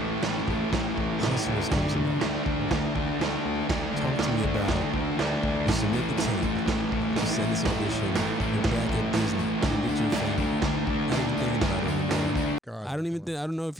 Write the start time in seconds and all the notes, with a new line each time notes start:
Already playing: A1 A2 A3
0.00 E3
0.22 A1 A2 E3, snare, crash
0.26 A3
0.48 A1 E3 A3, kick
0.71 A1 A2 E3 A3, kick, snare, crash
0.96 A1 E3 A3, kick
1.20 A1 A2 E3 A3, snare, crash
1.47 C#2
1.70 D2 D3 A3 D4, kick, snare, crash
1.95 D2 A3 D4
2.19 D2 D3 A3 D4, snare, crash
2.44 D2 A3 D4, kick
2.70 D2 D3 A3 D4, kick, snare, crash
2.95 D2 A3 D4, kick
3.20 D2 D3 A3 D4, snare, crash
3.45 D2
3.68 D2 D3 A3 D4, kick, snare, crash
3.93 D2 A3 D4
4.18 D2 D3 A3, snare, crash
4.22 D4
4.43 D2 A3 D4, kick
4.67 D2 D3 A3 D4, kick, snare, crash
4.93 D2 A3 D4, kick
5.17 D2 D3 A3 D4, snare, crash
5.43 D2, kick
5.68 A1 A2 E3 A3, kick, snare, tambourine, crash
5.92 A1 A3, tambourine
5.96 E3
6.16 A1 A2 E3, snare, tambourine, crash
6.21 A3
6.42 A1 E3 A3, kick, tambourine
6.67 A1 A2 E3 A3, kick, snare, tambourine, crash
6.92 A1 E3 A3, kick
7.15 A1 A2 E3, snare, tambourine, crash
7.20 A3
7.40 A1, tambourine
7.65 A1 A2 E3 A3, kick, snare, tambourine, crash
7.90 A1 E3 A3, tambourine
8.14 A1 A2 E3 A3, snare, tambourine, crash
8.39 A1 E3 A3, kick, tambourine
8.64 A1 A2 E3 A3, kick, snare, tambourine, crash
8.88 A1 E3 A3, kick, tambourine
9.13 A1 A2 E3 A3, snare, tambourine, crash
9.39 A1, tambourine
9.62 D2 D3 A3 D4, kick, snare, tambourine, crash
9.87 D2 A3 D4, tambourine
10.12 D2 D3 A3 D4, snare, tambourine, crash
10.37 D2 A3 D4, kick, tambourine
10.61 D2 D3 A3 D4, kick, snare, tambourine, crash
10.86 D2 A3 D4, kick
11.10 D2 D3 A3 D4, snare, tambourine, crash
11.36 D2, tambourine
11.60 D2 D3 A3 D4, kick, snare, tambourine, crash
11.85 D2 A3 D4, tambourine
12.10 D2 D3 A3 D4, snare, tambourine, crash
12.35 D2 A3 D4, kick, tambourine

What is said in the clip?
to do it. hustlers comes along Hmm. talk to me about you submit the tape Right. you send this audition you're back at disney you're with your family Right. not even thinking about it anymore God, i don't even think i don't know if